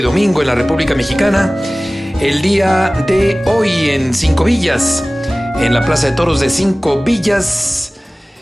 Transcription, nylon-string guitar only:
\new Staff \with { instrumentName = "Nylon-string guitar" } { \time 4/4 \key ees \minor \tempo 4 = 115 << { <aes des' ges'>4 <aes des' ges'>8 r8 <e bes des'>8 <e bes des'>4. | <ces' ees' aes'>8 r8 <ces' ees' aes'>8 r8 <aes d' fis'>8 <aes d' fis'>4. | <aes des' ges'>4 <aes des' ges'>4. <aes des' ges'>4. | <aes des' ges'>8 r8 <aes des' ges'>4 r8 <aes des' ges'>4 <aes des' ges'>8 | } \\ { ees2 c2 | f2 bes,2 | ees2 bes,2 | ees2 bes,2 | } >> }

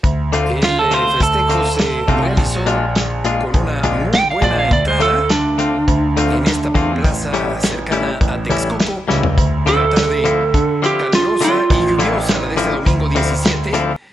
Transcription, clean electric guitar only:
\new Staff \with { instrumentName = "Clean electric guitar" } { \time 4/4 \key d \minor \tempo 4 = 103 r8 <d a c' f'>8 r8 <d a c' f'>8 r8 <d a c' f'>8 r8 <d a c' f'>8 | r8 <bes, aes d' f'>8 r8 <bes, aes d' f'>8 r8 <bes, aes d' f'>8 r8 <bes, aes d' f'>8 | r8 <d a c' f'>8 r8 <d a c' f'>8 r8 <d a c' f'>8 r8 <d a c' f'>8 | r8 <a, g cis' e'>8 r8 <a, g cis' e'>8 r8 <a, g cis' e'>8 r8 <a, g cis' e'>8 |
r8 <d f c' e'>8 r8 <d f c' e'>8 r8 <d f c' e'>8 r8 <d f c' e'>8 | r8 <d f c' e'>8 r8 <d f c' e'>8 r8 <d f c' e'>8 r8 <d f c' e'>8 | }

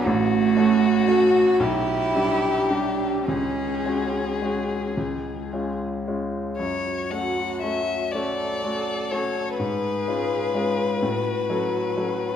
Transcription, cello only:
\new Staff \with { instrumentName = "Cello" } { \time 6/8 \key fis \minor \tempo 4. = 39 a4 fis'8 e'4 d'8 | cis'4. r4. | fis'4. a'4. | gis'4. fis'4. | }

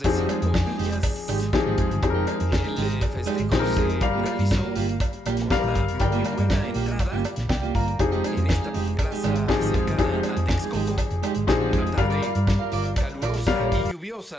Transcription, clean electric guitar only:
\new Staff \with { instrumentName = "Clean electric guitar" } { \time 4/4 \key f \dorian \tempo 4 = 121 r16 <aes ees' g'>16 <aes ees' aes'>16 r8 <aes ees' aes'>16 <aes ees' g'>8 r8 <aes ees' g'>8 r16 <aes ees' g'>16 <aes ees' aes'>16 r16 | r16 <aes ees' g'>16 <aes ees' aes'>16 r8 <aes ees' aes'>16 <aes ees' g'>8 r8 <aes ees' g'>8 r16 <aes ees' g'>16 <aes ees' aes'>16 r16 | r16 <bes f' g'>16 <bes f' bes'>16 r8 <bes f' bes'>16 <bes f' g'>8 r8 <bes f' g'>8 r4 | r16 <bes f' g'>16 <bes f' bes'>16 r8 <bes f' bes'>16 <bes f' g'>8 r16 <bes f' g'>8 r8 <bes f' g'>16 <bes f' bes'>16 r16 |
r16 <aes ees' g'>16 <aes ees' aes'>16 r8 <aes ees' aes'>16 <aes ees' g'>8 r16 <aes ees' g'>16 <aes ees' g'>8 r16 <aes ees' g'>16 <aes ees' aes'>16 r16 | r16 <aes ees' g'>16 <aes ees' aes'>16 r8 <aes ees' aes'>16 <aes ees' g'>8 r8 <aes ees' g'>8 r16 <aes ees' g'>16 <aes ees' aes'>16 r16 | r16 <f' bes' d''>16 <f' bes' f''>16 r8 <f' bes' f''>16 <f' bes' d''>8 r8 <f' bes' d''>8 r16 <f' bes' d''>16 <f' bes' f''>16 r16 | }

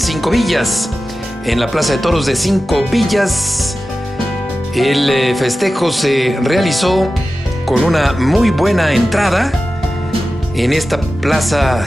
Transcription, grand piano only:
<<
  \new Staff \with { instrumentName = "Grand piano" } { \time 4/4 \key f \lydian \tempo 4 = 101 << { g'16 r2. r8. | r1 | r1 | r8 <d' b'>8 <f' c''>4 <f' c''>4 <a' e''>4 |
<a' f''>8 <a' f''>2 r4. | } \\ { <a f' c''>8 <a f' b'>8 <a f' g'>8 <a f' c''>8 <a f' c''>8 <a f' c''>8 <a f' c''>8 <b g' d''>8~ | <b g' d''>8 <b g' b'>8 <b g' d''>8 <b g' b'>8 <b g' d''>8 <b g' d''>8 <b g' b'>8 <b g' d''>8 | <b g' f''>8 <b g' d''>8 <b g' d''>8 <b g' d''>8 <b g' d''>8 <b g' d''>8 <b g' e''>8 <b g' d''>8 | r1 |
r1 | } >> }
  \new Staff \with { instrumentName = "Grand piano" } { \clef bass \time 4/4 \key f \lydian a,4. r2 g,8~ | g,4 r2 r8 g,8~ | g,4 r2. | r4. <c f a>8 r2 |
r8 <d f a>4. <d f a>8 r4 <c f a>8 | }
>>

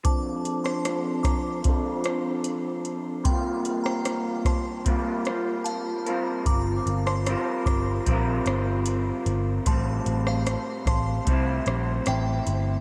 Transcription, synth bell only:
\new Staff \with { instrumentName = "Synth bell" } { \time 4/4 \key f \major \tempo 4 = 75 <a'' d'''>8 r16 <a'' c'''>8 r16 <bes'' d'''>16 r2 r16 | <g'' c'''>8 r16 <g'' bes''>8 r16 <a'' c'''>16 r4 r16 <f'' a''>8. r16 | <bes'' d'''>8 r16 <a'' c'''>8 r16 <bes'' d'''>16 r2 r16 | <a'' c'''>8 r16 <f'' a''>8 r16 <a'' c'''>16 r4 r16 <e'' g''>8. r16 | }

